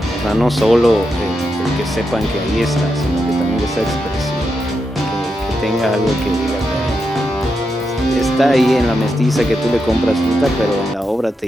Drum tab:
CC |x---------------|----------------|----------------|----------------|
HH |--x-x-x-x-xxx-xx|x-xxx-xxx-xxx-x-|x-x-x-x-x-xxx-xx|x-xxx-xxx-xx----|
SD |----o-------o---|----o-------o---|----o-------o---|----o-------o-oo|
BD |o-------o-------|o-o---o---o---o-|o-------o-------|o-o---o---o-----|

CC |----------------|
HH |x-x-x-x-x-xxx-xx|
SD |---oo-------o---|
BD |o-------o-------|